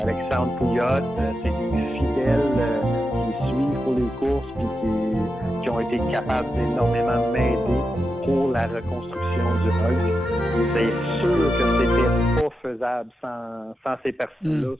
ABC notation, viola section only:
X:1
M:2/4
L:1/16
Q:1/4=106
K:F
V:1 name="Viola section"
F2 F2 F2 F2 | F2 F2 F2 F2 | F2 F2 F2 F2 | E2 E2 E2 E2 |
F2 F2 F2 F2 | F2 F2 F2 F2 | F2 F2 E2 E2 | F2 F2 F2 F2 |
c3 A B2 A2 | B G F2 D4 | d4 c2 B2 |]